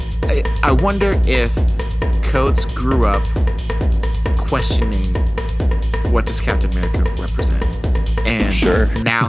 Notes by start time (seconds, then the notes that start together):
0.00 A1, open hi-hat, shaker
0.12 A1, closed hi-hat, shaker
0.23 kick, cross-stick, closed hi-hat, shaker
0.34 A1, closed hi-hat, shaker
0.45 A1, cross-stick, open hi-hat, shaker
0.56 A1, closed hi-hat, shaker
0.68 kick, closed hi-hat, shaker
0.79 A1, cross-stick, closed hi-hat, shaker
0.90 A1, open hi-hat, shaker
1.01 A1, cross-stick, closed hi-hat, shaker
1.12 kick, closed hi-hat, shaker
1.23 A1, closed hi-hat, shaker
1.35 A1, cross-stick, open hi-hat, shaker
1.46 A1, closed hi-hat, shaker
1.57 kick, closed hi-hat, shaker
1.68 A1, closed hi-hat, shaker
1.79 A1, cross-stick, open hi-hat, shaker
1.91 A1, closed hi-hat, shaker
2.02 kick, cross-stick, closed hi-hat, shaker
2.13 A1, closed hi-hat, shaker
2.24 A1, open hi-hat, shaker
2.35 A1, cross-stick, closed hi-hat, shaker
2.47 kick, closed hi-hat, shaker
2.58 A1, cross-stick, closed hi-hat, shaker
2.69 A1, open hi-hat, shaker
2.80 A1, closed hi-hat, shaker
2.91 kick, cross-stick, closed hi-hat, shaker
3.03 A1, closed hi-hat, shaker
3.14 A1, cross-stick, open hi-hat, shaker
3.25 A1, closed hi-hat, shaker
3.36 kick, closed hi-hat, shaker
3.47 A1, cross-stick, closed hi-hat, shaker
3.59 A1, open hi-hat, shaker
3.70 A1, cross-stick, closed hi-hat, shaker
3.81 kick, closed hi-hat, shaker
3.92 A1, closed hi-hat, shaker
4.03 A1, cross-stick, open hi-hat, shaker
4.14 A1, closed hi-hat, shaker
4.26 kick, cross-stick, closed hi-hat, shaker
4.37 A1, closed hi-hat, shaker
4.48 A1, open hi-hat, shaker
4.59 A1, cross-stick, closed hi-hat, shaker
4.70 kick, closed hi-hat, shaker
4.82 A1, cross-stick, closed hi-hat, shaker
4.93 A1, open hi-hat, shaker
5.04 A1, closed hi-hat, shaker
5.15 kick, cross-stick, closed hi-hat, shaker
5.26 A1, closed hi-hat, shaker
5.38 A1, cross-stick, open hi-hat, shaker
5.49 A1, closed hi-hat, shaker
5.60 kick, closed hi-hat, shaker
5.71 A1, cross-stick, closed hi-hat, shaker
5.82 A1, open hi-hat, shaker
5.94 A1, cross-stick, closed hi-hat, shaker
6.05 kick, closed hi-hat, shaker
6.16 A1, closed hi-hat, shaker
6.27 A1, cross-stick, open hi-hat, shaker
6.38 A1, closed hi-hat, shaker
6.50 kick, cross-stick, closed hi-hat, shaker
6.61 A1, closed hi-hat, shaker
6.72 A1, open hi-hat, shaker
6.83 A1, cross-stick, closed hi-hat, shaker
6.94 kick, closed hi-hat, shaker
7.06 A1, cross-stick, closed hi-hat, shaker
7.17 A1, open hi-hat, shaker
7.28 A1, closed hi-hat, shaker
7.39 kick, cross-stick, closed hi-hat, shaker
7.50 A1, closed hi-hat, shaker
7.62 A1, kick, cross-stick, open hi-hat, shaker
7.73 A1, closed hi-hat, shaker
7.84 kick, closed hi-hat, shaker
7.95 A1, cross-stick, closed hi-hat, shaker
8.06 A1, open hi-hat, shaker
8.18 A1, cross-stick, closed hi-hat, shaker
8.29 closed hi-hat, shaker
8.40 A1, snare, closed hi-hat, shaker
8.51 A1, open hi-hat, shaker
8.62 A1, snare, closed hi-hat, shaker
8.73 kick, closed hi-hat, shaker
8.85 A1, closed hi-hat, shaker
8.96 A1, cross-stick, open hi-hat, ride, shaker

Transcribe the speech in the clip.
I, I wonder if Coates grew up questioning what does Captain America represent, and Sure. now